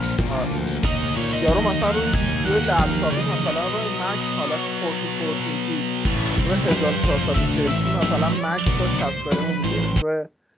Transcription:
Already playing: picked electric bass A#1, overdriven electric guitar A#2 F3 A#3, lead electric guitar F5
0.02 muted clean electric guitar stroke, closed hi-hat
0.18 picked electric bass A#1, overdriven electric guitar A#2 F3 A#3, kick, snare, closed hi-hat
0.35 clean electric guitar F3 A#3 D4 F4
0.50 picked electric bass D2, closed hi-hat
0.67 closed hi-hat
0.83 picked electric bass D#2, overdriven electric guitar D#3 A#3 D#4, lead electric guitar D#5, kick, closed hi-hat
1.16 picked electric bass A#2, lead electric guitar C#5, closed hi-hat
1.33 lead electric guitar D#5
1.47 picked electric bass D#2, kick, snare, closed hi-hat
1.80 picked electric bass D#2, overdriven electric guitar A#3 D#4, lead electric guitar F#5, closed hi-hat
1.84 overdriven electric guitar D#3
2.13 picked electric bass D#2, lead electric guitar G#5, kick, closed hi-hat
2.45 picked electric bass D#2, lead electric guitar F#5, closed hi-hat
2.62 closed hi-hat
2.78 picked electric bass D#2, overdriven electric guitar D#3 A#3 D#4, lead electric guitar F5, kick, snare, closed hi-hat
3.10 picked electric bass C#3, lead electric guitar D#5, closed hi-hat
3.27 closed hi-hat
3.44 overdriven electric guitar B2 F#3 B3
4.42 overdriven electric guitar B2 F#3 B3
4.55 lead electric guitar C#5
5.39 overdriven electric guitar B2 F#3 B3
6.05 picked electric bass A1, overdriven electric guitar A2 E3 A3, kick, crash
6.38 picked electric bass C2, overdriven electric guitar C3 G3 C4, kick, closed hi-hat
6.54 closed hi-hat
6.69 picked electric bass G2, overdriven electric guitar G3 D4 G4, lead electric guitar C5, snare, closed hi-hat
6.87 closed hi-hat
7.04 picked electric bass F2, overdriven electric guitar F3 C4 F4, kick, closed hi-hat
7.21 closed hi-hat
7.34 picked electric bass D2, overdriven electric guitar D3 A3 D4, lead electric guitar E5, kick, closed hi-hat
7.53 closed hi-hat
7.68 picked electric bass A1, overdriven electric guitar A2 E3, lead electric guitar E5, closed hi-hat
7.86 closed hi-hat
8.01 picked electric bass A1, overdriven electric guitar A2 E3 A3, snare, closed hi-hat
8.33 lead electric guitar D5, muted overdriven electric guitar stroke, muted picked electric bass stroke, muted distorted electric guitar stroke, closed hi-hat
8.51 closed hi-hat
8.66 picked electric bass B1, overdriven electric guitar B2 F#3 B3, kick, closed hi-hat
8.83 closed hi-hat
8.98 lead electric guitar C5, closed hi-hat
9.31 lead electric guitar B4, snare, closed hi-hat
9.48 closed hi-hat
9.64 picked electric bass A1, overdriven electric guitar A2 E3, lead electric guitar C5, closed hi-hat
9.96 picked electric bass A1, overdriven electric guitar A2 E3 A3, kick, closed hi-hat

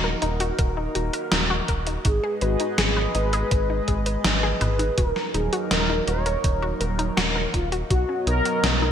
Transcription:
Already playing: analog synth bass D#1, analog synth pad D#4 F#4 A#4
0.04 synth arpeggio sound A#4
0.22 analog synth bass D#1, synth arpeggio sound D#4, closed hi-hat
0.40 synth arpeggio sound F#4, closed hi-hat
0.59 analog synth bass D#1, synth arpeggio sound A#4, kick, closed hi-hat
0.77 synth arpeggio sound D#4
0.95 analog synth bass D#1, synth arpeggio sound F#4, closed hi-hat
1.13 synth arpeggio sound A#4, closed hi-hat
1.32 analog synth bass D#1, synth arpeggio sound D#4, snare, closed hi-hat
1.50 synth arpeggio sound F#4
1.68 analog synth bass D#1, synth arpeggio sound A#4, kick, closed hi-hat
1.87 synth arpeggio sound D#4, closed hi-hat
2.05 analog synth bass G#1, analog synth pad G#3 G#4 B4 D#5, synth arpeggio sound D#4, analog polysynth G#4, kick, closed hi-hat
2.24 synth arpeggio sound G#4
2.41 analog synth bass G#1, analog polysynth F#4, synth arpeggio sound B4, closed hi-hat
2.60 synth arpeggio sound D#4, closed hi-hat
2.78 analog synth bass G#1, analog polysynth G#4, synth arpeggio sound G#4, snare, closed hi-hat
2.97 synth arpeggio sound B4
3.15 analog synth bass G#1, synth arpeggio sound D#4, analog polysynth B4, closed hi-hat
3.33 synth arpeggio sound G#4, closed hi-hat
3.51 analog synth bass G#1, synth arpeggio sound B4, kick, closed hi-hat
3.70 synth arpeggio sound D#4
3.88 analog synth bass G#1, synth arpeggio sound G#4, kick, closed hi-hat
4.06 synth arpeggio sound B4, closed hi-hat
4.24 analog synth bass G#1, synth arpeggio sound D#4, snare, closed hi-hat
4.43 synth arpeggio sound G#4
4.61 analog synth bass G#1, analog polysynth B4, synth arpeggio sound B4, closed hi-hat, mid tom
4.79 synth arpeggio sound D#4, closed hi-hat
4.98 analog synth bass D#1, analog synth pad F#3 D#4 A#4, synth arpeggio sound F#4, analog polysynth A#4, kick, closed hi-hat
5.16 synth arpeggio sound A#4, snare
5.34 analog synth bass D#1, synth arpeggio sound D#4, analog polysynth G#4, closed hi-hat
5.53 synth arpeggio sound F#4, closed hi-hat
5.70 analog synth bass D#1, analog polysynth A#4, synth arpeggio sound A#4, snare, closed hi-hat
5.90 synth arpeggio sound D#4
6.07 analog synth bass D#1, synth arpeggio sound F#4, analog polysynth C#5, closed hi-hat
6.26 synth arpeggio sound A#4, closed hi-hat
6.44 analog synth bass D#1, synth arpeggio sound D#4, kick, closed hi-hat
6.62 synth arpeggio sound F#4
6.80 analog synth bass D#1, synth arpeggio sound A#4, closed hi-hat
6.99 synth arpeggio sound D#4, closed hi-hat
7.17 analog synth bass D#1, synth arpeggio sound F#4, snare, closed hi-hat
7.36 synth arpeggio sound A#4
7.54 analog synth bass D#1, synth arpeggio sound D#4, analog polysynth F4, kick, closed hi-hat
7.72 synth arpeggio sound F#4, closed hi-hat
7.90 analog synth bass B1, analog synth pad B3 C#5 D#5, synth arpeggio sound F#4, analog polysynth F#4, kick, closed hi-hat
8.09 synth arpeggio sound C#4
8.27 analog synth bass B1, synth arpeggio sound D#4, analog polysynth A#4, closed hi-hat
8.45 synth arpeggio sound F#4, closed hi-hat
8.63 analog synth bass B1, synth arpeggio sound C#4, snare, closed hi-hat
8.82 synth arpeggio sound D#4

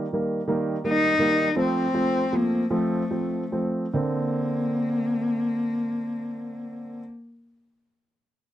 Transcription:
0.13 grand piano D#3 G3 A#3
0.48 grand piano D#3 G3 A#3
0.84 grand piano D#3 G3 A#3, cello D#4
1.19 grand piano D#3 G3 A#3
1.56 grand piano F3 A3 C4, cello C4
1.94 grand piano F3 A3 C4
2.32 grand piano F3 A3 C4
2.37 cello A#3
2.70 grand piano F3 A3 C4
2.75 cello A3
3.11 grand piano F3 A3 C4
3.52 grand piano F3 A3 C4
3.94 grand piano D3 A#3 C4, cello A#3

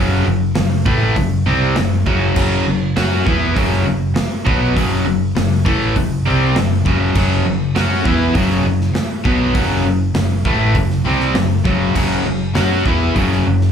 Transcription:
Already playing: fingered electric bass F#1, overdriven electric guitar F#2 C#3 F#3
0.25 fingered electric bass F#1, overdriven electric guitar F#2 C#3
0.55 fingered electric bass F#1, overdriven electric guitar F#2 C#3, snare, open hi-hat
0.86 fingered electric bass A1, overdriven electric guitar A2 E3 A3, kick
1.16 fingered electric bass F#1, overdriven electric guitar F#2 C#3, kick, open hi-hat
1.46 fingered electric bass C2, overdriven electric guitar C3 G3 C4
1.76 fingered electric bass F#1, overdriven electric guitar F#2 C#3, snare, open hi-hat
2.06 fingered electric bass F#1, overdriven electric guitar F#2 C#3 F#3, kick
2.36 fingered electric bass F#1, overdriven electric guitar F#2 C#3 F#3, kick, crash
2.67 fingered electric bass F#1, overdriven electric guitar F#2 C#3
2.96 fingered electric bass F#2, overdriven electric guitar F#3 C#4 F#4, snare, open hi-hat
3.27 fingered electric bass E2, overdriven electric guitar E3 B3 E4, kick
3.56 fingered electric bass F#1, overdriven electric guitar F#2 C#3 F#3, kick, open hi-hat
3.72 snare
3.86 fingered electric bass F#1, overdriven electric guitar F#2 C#3
4.16 muted overdriven electric guitar stroke, muted fingered electric bass stroke, snare, open hi-hat
4.46 fingered electric bass B1, overdriven electric guitar B2 F#3 B3, kick
4.75 fingered electric bass F#1, overdriven electric guitar F#2 C#3 F#3, kick, open hi-hat
5.06 fingered electric bass F#1, overdriven electric guitar F#2 C#3
5.35 fingered electric bass F#1, overdriven electric guitar F#2 C#3, snare, open hi-hat
5.65 fingered electric bass A1, overdriven electric guitar A2 E3 A3, kick
5.96 fingered electric bass F#1, overdriven electric guitar F#2 C#3, kick, open hi-hat
6.26 fingered electric bass C2, overdriven electric guitar C3 G3 C4
6.56 fingered electric bass F#1, overdriven electric guitar F#2 C#3, snare, open hi-hat
6.85 fingered electric bass F#1, overdriven electric guitar F#2 C#3 F#3, kick
7.15 fingered electric bass F#1, overdriven electric guitar F#2 C#3 F#3, kick, crash
7.46 fingered electric bass F#1, overdriven electric guitar F#2 C#3
7.76 fingered electric bass F#2, overdriven electric guitar F#3 C#4 F#4, snare, open hi-hat
8.05 fingered electric bass E2, overdriven electric guitar E3 B3 E4, kick
8.35 fingered electric bass F#1, overdriven electric guitar F#2 C#3 F#3, kick, open hi-hat
8.50 snare
8.64 fingered electric bass F#1, overdriven electric guitar F#2 C#3
8.81 snare
8.94 muted fingered electric bass stroke, muted overdriven electric guitar stroke, snare, open hi-hat
9.24 fingered electric bass B1, overdriven electric guitar B2 F#3 B3, kick
9.54 fingered electric bass F#1, overdriven electric guitar F#2 C#3 F#3, kick, open hi-hat
9.84 fingered electric bass F#1, overdriven electric guitar F#2 C#3
10.15 fingered electric bass F#1, overdriven electric guitar F#2 C#3, snare, open hi-hat
10.45 fingered electric bass A1, overdriven electric guitar A2 E3 A3, kick
10.75 fingered electric bass F#1, overdriven electric guitar F#2 C#3, kick, open hi-hat
10.90 snare
11.05 fingered electric bass C2, overdriven electric guitar C3 G3 C4
11.20 snare
11.34 fingered electric bass F#1, overdriven electric guitar F#2 C#3, snare, open hi-hat
11.65 fingered electric bass F#1, overdriven electric guitar F#2 C#3 F#3, kick
11.95 fingered electric bass F#1, overdriven electric guitar F#2 C#3 F#3, kick, crash
12.24 fingered electric bass F#1, overdriven electric guitar F#2 C#3
12.54 fingered electric bass F#2, overdriven electric guitar F#3 C#4 F#4, snare, open hi-hat
12.85 fingered electric bass E2, overdriven electric guitar E3 B3 E4, kick
13.15 fingered electric bass F#1, overdriven electric guitar F#2 C#3 F#3, kick, open hi-hat
13.32 snare
13.46 fingered electric bass F#1, overdriven electric guitar F#2 C#3
13.61 snare

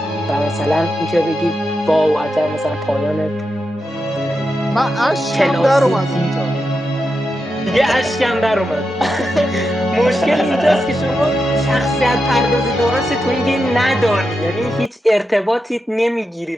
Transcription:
0.03 cello section G#2, viola section G#3 E4, violin section G#4 C#5 G#5
1.00 viola section G#3
1.91 viola section C4, violin section C5
2.88 viola section G#3
3.81 cello section C#3, viola section E3 C#4, violin section E4 C#5 E5
4.28 viola section G#3 E4, violin section G#4 E5
4.74 viola section E3 C#4, violin section E4 C#5 G#5
5.21 viola section G#3 E4, violin section G#4 E5
5.65 viola section E3 C#4, violin section E4 C#5 F#5
6.11 viola section G#3 E4, violin section G#4 E5
6.54 viola section E3 C#4, violin section E4 C#5 E5
6.99 viola section G#3 E4, violin section G#4 E5
7.41 cello section F#2, viola section A3 C#4, violin section F#4 C#5 D#5
7.87 viola section F#3 A3, violin section A4 F#5
8.29 viola section A3 C#4, violin section F#4 C#5
8.74 viola section F#3 A3, violin section A4 F#5
9.17 viola section A3 C#4, violin section F#4 C#5
9.61 viola section F#3 A3, violin section F#5
9.65 violin section A4
10.06 viola section A3 C#4, violin section F#4 C#5
10.49 viola section F#3 A3, violin section A4 F#5
10.94 cello section C#2, viola section E3 C#4, violin section G#4 C#5 E5
11.82 viola section E3 C#4, violin section G#4 C#5 G#5
12.28 violin section B4
12.74 cello section F#2, viola section D#3 D#4, violin section F#4 A4 F#5
13.21 viola section C#4
13.29 violin section G#5
13.37 violin section F#5
13.46 violin section E5
13.56 violin section F#5
13.65 cello section G#2, viola section D#3 C4, violin section F#4 G#4 D#5
14.61 cello section C#3, viola section E3 C#4, violin section E4 G#4 C#5

